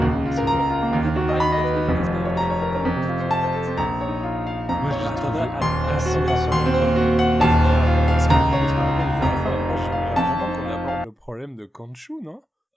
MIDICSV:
0, 0, Header, 1, 2, 480
1, 0, Start_track
1, 0, Key_signature, -5, "minor"
1, 0, Tempo, 456274
1, 38, Time_signature, 4, 2, 24, 8
1, 1478, Tempo, 476948
1, 3878, Tempo, 451467
1, 8678, Tempo, 466200
1, 11498, End_track
2, 0, Start_track
2, 0, Title_t, "Grand piano"
2, 0, Program_c, 0, 0
2, 0, Control_c, 0, 64, 127
2, 21, Note_on_c, 0, 37, 96
2, 55, Control_c, 0, 64, 0
2, 149, Note_on_c, 0, 49, 69
2, 254, Control_c, 0, 64, 127
2, 269, Note_on_c, 0, 65, 84
2, 343, Note_off_c, 0, 49, 0
2, 395, Note_on_c, 0, 70, 86
2, 462, Note_off_c, 0, 65, 0
2, 497, Note_on_c, 0, 82, 115
2, 584, Note_off_c, 0, 70, 0
2, 624, Note_on_c, 0, 70, 80
2, 695, Note_off_c, 0, 82, 0
2, 736, Note_on_c, 0, 65, 78
2, 818, Note_off_c, 0, 70, 0
2, 865, Note_on_c, 0, 58, 75
2, 934, Note_off_c, 0, 65, 0
2, 953, Note_off_c, 0, 37, 0
2, 976, Note_on_c, 0, 39, 100
2, 987, Note_off_c, 0, 58, 0
2, 1011, Control_c, 0, 64, 0
2, 1101, Note_on_c, 0, 51, 79
2, 1200, Control_c, 0, 64, 127
2, 1219, Note_on_c, 0, 66, 81
2, 1301, Note_off_c, 0, 51, 0
2, 1355, Note_on_c, 0, 75, 86
2, 1422, Note_off_c, 0, 66, 0
2, 1474, Note_on_c, 0, 83, 116
2, 1549, Note_off_c, 0, 75, 0
2, 1596, Note_on_c, 0, 75, 79
2, 1666, Note_off_c, 0, 83, 0
2, 1713, Note_on_c, 0, 71, 73
2, 1787, Note_off_c, 0, 75, 0
2, 1835, Note_on_c, 0, 63, 69
2, 1907, Note_off_c, 0, 71, 0
2, 1922, Note_off_c, 0, 39, 0
2, 1953, Note_on_c, 0, 29, 88
2, 1957, Note_off_c, 0, 63, 0
2, 1963, Note_on_c, 0, 41, 88
2, 1978, Control_c, 0, 64, 0
2, 2077, Note_on_c, 0, 53, 71
2, 2127, Control_c, 0, 64, 127
2, 2206, Note_on_c, 0, 65, 74
2, 2273, Note_off_c, 0, 53, 0
2, 2332, Note_on_c, 0, 73, 77
2, 2398, Note_off_c, 0, 65, 0
2, 2451, Note_on_c, 0, 82, 105
2, 2521, Note_off_c, 0, 73, 0
2, 2580, Note_on_c, 0, 73, 75
2, 2642, Note_off_c, 0, 82, 0
2, 2702, Note_on_c, 0, 70, 73
2, 2767, Note_off_c, 0, 73, 0
2, 2831, Note_on_c, 0, 61, 70
2, 2888, Note_off_c, 0, 70, 0
2, 2897, Note_off_c, 0, 29, 0
2, 2903, Note_off_c, 0, 41, 0
2, 2932, Note_on_c, 0, 41, 100
2, 2940, Note_off_c, 0, 61, 0
2, 2946, Control_c, 0, 64, 0
2, 3043, Note_on_c, 0, 48, 73
2, 3149, Control_c, 0, 64, 127
2, 3167, Note_on_c, 0, 65, 73
2, 3236, Note_off_c, 0, 48, 0
2, 3288, Note_on_c, 0, 72, 79
2, 3357, Note_off_c, 0, 65, 0
2, 3392, Note_on_c, 0, 81, 108
2, 3477, Note_off_c, 0, 72, 0
2, 3516, Note_on_c, 0, 72, 79
2, 3588, Note_off_c, 0, 81, 0
2, 3629, Note_on_c, 0, 69, 69
2, 3711, Note_off_c, 0, 72, 0
2, 3757, Note_on_c, 0, 60, 64
2, 3825, Note_off_c, 0, 69, 0
2, 3852, Note_off_c, 0, 41, 0
2, 3863, Note_on_c, 0, 82, 101
2, 3866, Note_on_c, 0, 34, 86
2, 3876, Note_off_c, 0, 60, 0
2, 3898, Control_c, 0, 64, 0
2, 4048, Control_c, 0, 64, 127
2, 4111, Note_on_c, 0, 73, 75
2, 4188, Note_on_c, 0, 63, 65
2, 4260, Note_off_c, 0, 82, 0
2, 4350, Note_on_c, 0, 65, 77
2, 4356, Note_off_c, 0, 63, 0
2, 4502, Note_off_c, 0, 73, 0
2, 4597, Note_on_c, 0, 77, 84
2, 4741, Note_off_c, 0, 65, 0
2, 4809, Note_off_c, 0, 34, 0
2, 4833, Note_on_c, 0, 41, 75
2, 4835, Note_on_c, 0, 82, 92
2, 4987, Note_off_c, 0, 77, 0
2, 5068, Note_on_c, 0, 73, 81
2, 5098, Note_off_c, 0, 41, 0
2, 5158, Note_on_c, 0, 63, 70
2, 5229, Note_off_c, 0, 82, 0
2, 5325, Note_off_c, 0, 63, 0
2, 5330, Note_on_c, 0, 65, 79
2, 5466, Note_off_c, 0, 73, 0
2, 5577, Note_on_c, 0, 77, 79
2, 5717, Note_off_c, 0, 65, 0
2, 5805, Note_on_c, 0, 27, 89
2, 5817, Note_off_c, 0, 77, 0
2, 5818, Note_on_c, 0, 39, 99
2, 5820, Note_on_c, 0, 84, 111
2, 5831, Control_c, 0, 64, 0
2, 5975, Control_c, 0, 64, 127
2, 6059, Note_on_c, 0, 72, 83
2, 6201, Note_off_c, 0, 84, 0
2, 6290, Note_on_c, 0, 66, 89
2, 6441, Note_off_c, 0, 72, 0
2, 6523, Note_on_c, 0, 78, 101
2, 6679, Note_off_c, 0, 66, 0
2, 6744, Note_off_c, 0, 27, 0
2, 6751, Note_off_c, 0, 39, 0
2, 6778, Note_on_c, 0, 39, 106
2, 6779, Note_on_c, 0, 84, 113
2, 6916, Note_off_c, 0, 78, 0
2, 6925, Note_on_c, 0, 60, 95
2, 7016, Note_on_c, 0, 72, 100
2, 7098, Note_on_c, 0, 58, 84
2, 7163, Note_off_c, 0, 84, 0
2, 7187, Note_off_c, 0, 60, 0
2, 7249, Note_on_c, 0, 66, 95
2, 7257, Note_off_c, 0, 58, 0
2, 7398, Note_off_c, 0, 72, 0
2, 7491, Note_on_c, 0, 78, 107
2, 7632, Note_off_c, 0, 66, 0
2, 7702, Note_off_c, 0, 39, 0
2, 7717, Note_on_c, 0, 27, 114
2, 7726, Note_on_c, 0, 39, 121
2, 7727, Note_on_c, 0, 81, 127
2, 7729, Note_off_c, 0, 78, 0
2, 7752, Control_c, 0, 64, 0
2, 7924, Control_c, 0, 64, 127
2, 7973, Note_on_c, 0, 72, 94
2, 8048, Note_on_c, 0, 63, 77
2, 8107, Note_off_c, 0, 81, 0
2, 8205, Note_off_c, 0, 63, 0
2, 8212, Note_on_c, 0, 65, 96
2, 8350, Note_off_c, 0, 72, 0
2, 8438, Note_on_c, 0, 77, 108
2, 8588, Note_off_c, 0, 65, 0
2, 8644, Note_off_c, 0, 27, 0
2, 8649, Note_off_c, 0, 39, 0
2, 8674, Note_on_c, 0, 82, 127
2, 8678, Note_off_c, 0, 77, 0
2, 8678, Note_on_c, 0, 37, 120
2, 8698, Control_c, 0, 64, 0
2, 8846, Control_c, 0, 64, 127
2, 8908, Note_on_c, 0, 73, 97
2, 8994, Note_on_c, 0, 63, 85
2, 9054, Note_off_c, 0, 82, 0
2, 9153, Note_off_c, 0, 63, 0
2, 9153, Note_on_c, 0, 65, 89
2, 9293, Note_off_c, 0, 73, 0
2, 9392, Note_on_c, 0, 77, 86
2, 9535, Note_off_c, 0, 65, 0
2, 9602, Note_off_c, 0, 37, 0
2, 9615, Note_on_c, 0, 29, 91
2, 9622, Note_on_c, 0, 82, 98
2, 9624, Note_on_c, 0, 41, 88
2, 9631, Note_off_c, 0, 77, 0
2, 9652, Control_c, 0, 64, 0
2, 9835, Control_c, 0, 64, 127
2, 9864, Note_on_c, 0, 72, 79
2, 9940, Note_on_c, 0, 63, 60
2, 10008, Note_off_c, 0, 82, 0
2, 10100, Note_on_c, 0, 65, 78
2, 10103, Note_off_c, 0, 63, 0
2, 10247, Note_off_c, 0, 72, 0
2, 10345, Note_on_c, 0, 77, 82
2, 10487, Note_off_c, 0, 65, 0
2, 10551, Note_off_c, 0, 29, 0
2, 10555, Note_off_c, 0, 41, 0
2, 10587, Note_off_c, 0, 77, 0
2, 10591, Note_on_c, 0, 81, 115
2, 10596, Note_on_c, 0, 41, 90
2, 10611, Control_c, 0, 64, 0
2, 10785, Control_c, 0, 64, 127
2, 10832, Note_on_c, 0, 72, 74
2, 10915, Note_on_c, 0, 63, 62
2, 10981, Note_off_c, 0, 81, 0
2, 11077, Note_off_c, 0, 63, 0
2, 11088, Note_on_c, 0, 65, 73
2, 11222, Note_off_c, 0, 72, 0
2, 11330, Note_on_c, 0, 77, 78
2, 11469, Note_off_c, 0, 65, 0
2, 11498, Note_off_c, 0, 41, 0
2, 11498, Note_off_c, 0, 77, 0
2, 11498, End_track
0, 0, End_of_file